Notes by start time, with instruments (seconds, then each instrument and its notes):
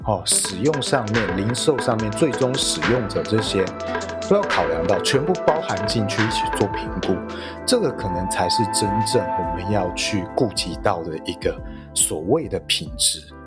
0.32 analog synth bass A1, tine electric piano G3, ambient pad A3 D4 E4 G4 B4, synth texture E5, closed hi-hat
0.36 closed hi-hat
0.39 closed hi-hat
0.45 kick, cross-stick, closed hi-hat
0.49 closed hi-hat
0.53 tine electric piano A3
0.66 analog synth bass E2, shaker
0.74 tine electric piano B3, kick, cross-stick, closed hi-hat
0.87 analog synth bass A1, tine electric piano G3, closed hi-hat, shaker
0.95 cross-stick
1.08 tine electric piano A3, closed hi-hat
1.16 kick, clap, closed hi-hat
1.29 tine electric piano B3, cross-stick
1.37 tine electric piano G3
1.49 analog synth bass D2, kick, cross-stick
1.57 tine electric piano A3, closed hi-hat
1.78 tine electric piano B3, cross-stick
1.91 analog synth bass A2, tine electric piano G3, kick
1.99 cross-stick, closed hi-hat
2.12 tine electric piano A3, closed hi-hat
2.20 kick
2.33 analog synth bass B1, tine electric piano B3, cross-stick, shaker
2.41 tine electric piano F#3, closed hi-hat
2.54 analog synth bass B1, cross-stick, closed hi-hat, shaker
2.62 tine electric piano A3, ambient pad D4 F4 G4 C5, kick
2.75 closed hi-hat
2.83 analog synth bass G1, tine electric piano C4, cross-stick, clap, closed hi-hat
2.96 tine electric piano G3, kick
3.04 analog synth bass C2
3.17 tine electric piano A3
3.25 closed hi-hat
3.38 tine electric piano C4, kick, cross-stick
3.46 analog synth bass G1, tine electric piano G3
3.59 cross-stick
3.67 analog synth bass A1, tine electric piano A3, ambient pad D4 E4 B4, soft synth lead E5, kick, closed hi-hat
3.80 closed hi-hat
3.88 tine electric piano B3
3.95 cross-stick
4.01 analog synth bass E2, tine electric piano G3, shaker
4.09 kick, cross-stick, closed hi-hat
4.22 analog synth bass A1, tine electric piano A3, closed hi-hat, shaker
4.24 shaker
4.26 shaker
4.28 soft synth lead D5, shaker
4.43 tine electric piano B3, kick, cross-stick, closed hi-hat
4.51 tine electric piano G3, soft synth lead B4, clap, closed hi-hat
4.64 cross-stick
4.72 tine electric piano A3
4.85 analog synth bass D2, kick, closed hi-hat
4.93 tine electric piano B3, soft synth lead A4, cross-stick
5.06 tine electric piano G3
5.14 kick, cross-stick
5.27 analog synth bass A2, tine electric piano A3
5.35 soft synth lead E5, closed hi-hat
5.48 tine electric piano B3, cross-stick, closed hi-hat
5.56 tine electric piano F#3, kick
5.69 analog synth bass B1, cross-stick, shaker
5.71 cross-stick
5.73 cross-stick
5.75 cross-stick
5.77 tine electric piano A3, cross-stick, closed hi-hat
5.80 cross-stick
5.84 cross-stick
5.87 analog synth bass B1, kick, cross-stick, closed hi-hat, shaker
5.98 tine electric piano C4, ambient pad D4 F4 G4 C5
6.11 tine electric piano G3, closed hi-hat
6.16 soft synth lead A5, cross-stick, clap, closed hi-hat
6.19 analog synth bass G1, closed hi-hat
6.32 tine electric piano A3, kick
6.40 analog synth bass C2
6.53 tine electric piano C4, cross-stick
6.61 tine electric piano G3, kick, closed hi-hat
6.74 cross-stick
6.82 tine electric piano A3
6.95 analog synth bass G1
7.03 analog synth bass A1, tine electric piano A3, ambient pad A3 C4 E4 C5 E5, soft synth lead A5, snare, floor tom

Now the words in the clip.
哦，使用上面、零售上面、最终使用者这些都要考量到，全部包含进去一起做评估。这个可能才是真正我们要去顾及到的一个所谓的品质。